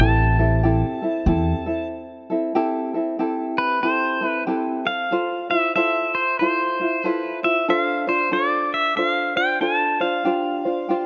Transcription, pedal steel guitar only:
0.00 1.87 A5 loud
3.58 3.84 B4 medium
3.83 4.26 C5 medium
4.26 4.43 B4 medium
4.87 5.50 F5 medium
5.51 5.74 E5 medium
5.76 6.16 E5 medium
6.15 6.38 C5 medium
6.39 7.06 C5 medium
7.06 7.39 B4 medium
7.44 7.69 E5 medium
7.70 8.10 F5 medium
8.09 8.34 C5 medium
8.33 8.73 D5 medium
8.74 8.96 E5 medium
8.97 9.08 E5 medium
9.08 9.37 F5 medium
9.37 9.61 G5 loud
9.61 10.02 A5 medium
10.01 11.06 F5 medium

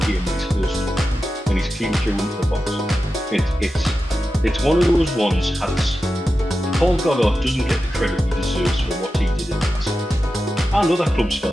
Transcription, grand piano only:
0.26 0.60 C#4 medium
0.26 0.60 E4 medium
0.26 0.60 A4 medium
0.26 0.60 B4 loud
0.63 0.85 C#4 medium
0.63 0.85 E4 medium
0.63 0.85 A4 medium
0.63 0.85 B4 loud
0.87 1.02 C#4 medium
0.87 1.02 E4 medium
0.87 1.02 A4 medium
0.87 1.02 B4 loud
1.23 1.39 D#4 medium
1.23 1.39 F#4 medium
1.23 1.39 G#4 medium
1.23 1.39 C#5 loud
1.46 1.63 D#4 loud
1.46 1.63 F#4 medium
1.46 1.63 G#4 medium
1.46 1.63 B4 loud
1.83 1.98 D#4 medium
1.83 1.98 F#4 medium
1.83 1.98 G#4 medium
1.83 1.98 B4 medium
2.18 2.52 D#4 medium
2.18 2.52 F#4 medium
2.18 2.52 G#4 medium
2.18 2.52 B4 loud
2.55 2.77 D#4 medium
2.55 2.77 F#4 medium
2.55 2.77 G#4 medium
2.55 2.77 B4 loud
2.79 2.94 D#4 medium
2.79 2.94 F#4 medium
2.79 2.94 G#4 medium
2.79 2.94 B4 loud
3.14 3.31 D#4 medium
3.14 3.31 F#4 medium
3.14 3.31 G#4 medium
3.14 3.31 C#5 loud
3.38 3.55 D#4 loud
3.38 3.55 E4 medium
3.38 3.55 B4 medium
3.38 3.55 C#5 loud
3.75 3.90 D#4 medium
3.75 3.90 E4 medium
3.75 3.90 B4 medium
3.75 3.90 C#5 medium
4.10 4.44 D#4 medium
4.10 4.44 E4 medium
4.10 4.44 B4 medium
4.10 4.44 C#5 loud
4.47 4.69 D#4 medium
4.47 4.69 E4 medium
4.47 4.69 B4 medium
4.47 4.69 C#5 loud
4.71 4.86 D#4 medium
4.71 4.86 E4 medium
4.71 4.86 B4 medium
4.71 4.87 C#5 loud
5.07 5.23 D#4 medium
5.07 5.23 E4 medium
5.07 5.23 B4 medium
5.07 5.23 D#5 loud
5.31 5.47 C#4 loud
5.31 5.47 E4 medium
5.31 5.47 F#4 medium
5.31 5.47 A4 loud
5.67 5.83 C#4 medium
5.67 5.83 E4 medium
5.67 5.83 F#4 medium
5.67 5.83 A4 medium
6.03 6.36 C#4 medium
6.03 6.36 E4 medium
6.03 6.36 F#4 medium
6.03 6.36 A4 loud
6.39 6.61 C#4 medium
6.39 6.61 E4 medium
6.39 6.61 F#4 medium
6.39 6.61 A4 loud
6.63 6.79 C#4 medium
6.63 6.78 E4 medium
6.63 6.78 F#4 medium
6.63 6.79 G#4 loud
6.98 7.15 C#4 medium
6.98 7.15 E4 medium
6.98 7.15 F#4 medium
6.98 7.15 B4 loud
7.22 7.39 C#4 loud
7.22 7.39 E4 medium
7.22 7.39 A4 medium
7.22 7.39 B4 loud
7.59 7.74 C#4 medium
7.59 7.74 E4 medium
7.59 7.74 A4 medium
7.59 7.74 B4 medium
7.95 8.28 C#4 medium
7.95 8.28 E4 medium
7.95 8.28 A4 medium
7.95 8.28 B4 loud
8.31 8.53 C#4 medium
8.31 8.53 E4 medium
8.31 8.53 A4 medium
8.31 8.53 B4 loud
8.55 8.70 C#4 medium
8.55 8.71 E4 medium
8.55 8.70 A4 medium
8.55 8.70 B4 loud
8.91 9.07 D#4 medium
8.91 9.07 F#4 medium
8.91 9.07 G#4 medium
8.91 9.07 C#5 loud
9.14 9.31 D#4 loud
9.14 9.31 F#4 medium
9.14 9.31 G#4 medium
9.14 9.31 B4 loud
9.51 9.66 D#4 medium
9.51 9.66 F#4 medium
9.51 9.66 G#4 medium
9.51 9.66 B4 medium
9.86 10.20 D#4 medium
9.86 10.20 F#4 medium
9.86 10.20 G#4 medium
9.86 10.20 B4 loud
10.23 10.45 D#4 medium
10.23 10.45 F#4 medium
10.23 10.45 G#4 medium
10.23 10.45 B4 loud
10.47 10.62 D#4 medium
10.47 10.62 F#4 medium
10.47 10.62 G#4 medium
10.47 10.62 B4 loud
10.82 10.99 D#4 medium
10.82 10.99 F#4 medium
10.82 10.99 G#4 medium
10.82 10.99 C#5 loud
11.06 11.23 D#4 loud
11.06 11.23 E4 medium
11.06 11.23 B4 medium
11.06 11.23 C#5 loud
11.43 11.51 D#4 medium
11.43 11.51 E4 medium
11.43 11.51 B4 medium
11.43 11.51 C#5 medium

